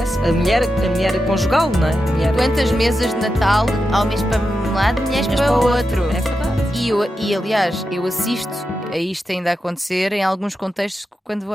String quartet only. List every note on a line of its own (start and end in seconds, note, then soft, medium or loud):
0.00 8.94 A3 medium
0.00 8.72 B3 medium
0.00 8.91 E4 medium
3.39 8.55 C#5 medium
6.90 8.94 D3 medium
7.46 8.94 C#4 medium
7.51 8.94 B4 medium
7.81 8.94 F#4 medium
8.50 8.94 E5 medium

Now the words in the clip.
essa. A mulher, a mulher conjugal, não é? A mulher, E quantas eh, mesas de Natal, homens para um lado, mulheres vinhas para o outro. É verdade. E, eu, e aliás, eu assisto a isto ainda acontecer em alguns contextos quando vou